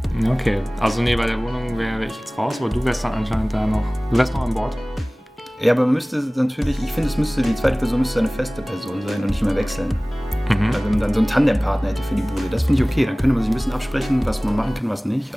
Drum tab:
CC |--------------------------------|--------------------------------|--------------------------------|--------------------------------|
HH |x-------x---x---x---xxxxx-------|x-------x---x---x---xxxxx-------|x-------x---x---x---xxxxx-------|--------------------------------|
SD |----------------o---------------|----------------o---------------|----------------o---------------|o-------------------------------|
BD |o-------------------o-----------|--------------------o-----------|o-------------------o-----------|o-------------------------------|

CC |x-------------------------------|--------------------------------|--------------------------------|--------------------------------|
HH |x-------x---x---x---xxxxx-------|x-------x---x---x---xxxxx-------|x-------x---x---x---xxxxx-------|x-------x---o---x---xxxxx-------|
SD |----------------o---------------|----------------o---------r-r---|----------------o---------------|----------------o-----r---r-r---|
BD |o-------------------o-----------|--------------------o-----------|o-------------------o-----------|--------------------o---o-------|

CC |--------------------------------|
HH |x-------x---x---x---xxxxx-------|
SD |----------------o---------------|
BD |o-------------------o-----------|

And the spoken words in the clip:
Okay. Also nee, bei der Wohnung wäre ich jetzt raus, aber du wärst dann anscheinend da noch. Du wärst noch an Bord. Ja, aber man müsste natürlich, ich finde, es müsste, die zweite Person müsste eine feste Person sein und nicht immer wechseln. Mhm. Also wenn man dann so einen Tandempartner hätte für die Bude, das finde ich okay. Dann könnte man sich ein bisschen absprechen, was man machen kann, was nicht.